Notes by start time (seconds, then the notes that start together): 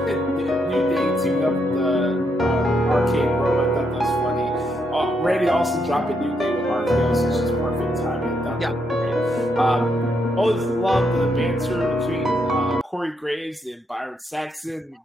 Already playing: F#1 F#2 C#3 F#3 C#4 F#4 A#4 B4 C#5 D#5
0.03 A#4
0.28 C#4
0.48 F#4 D#5
0.73 C#4 B4
0.96 F#3 C#5
1.23 C#3
1.47 F#3
1.70 C#3
1.95 F#3
2.19 C#3
2.40 D#1 D#2 A#4
2.65 A#2 G#4
2.91 F#3 B4
3.19 D#4 A#4
3.46 F#4 B4
3.76 D#4
4.00 F#4 G#5
4.30 D#4
4.54 F#4
4.78 D#4
5.00 F#4 F#5
5.24 D#4 D#5
5.47 F2 F5
5.74 F3
5.96 G#3
6.20 D4
6.40 F4 D5
6.64 G#4 C5
6.87 D#1 D#2 B4
7.12 A#2
7.34 A#3
7.58 D#4
7.79 F#4
8.03 D#4
8.22 A#3 A#4
8.49 A#2
8.70 A#3
8.90 A#2 C#5
9.12 D#4 B4
9.37 A#3
9.56 A#2 A#4
9.80 A#3
10.03 A#2
10.25 A#3
10.45 A#2
10.69 A#3
10.88 B1 B4
11.15 F#2
11.38 A#3
11.60 D#4
11.81 F#4 D#5
12.07 D#4
12.25 A#3 B5
12.50 F#2 C#6
12.71 A#3 B5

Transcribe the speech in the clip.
New Day teamed up with the uh, Arcade Bro. I thought that was funny. Uh, Randy also dropped a New Day with RKO's, which is perfect timing. I thought Yeah. that was great. Uh, always love the banter between uh, Corey Graves and Byron Saxton.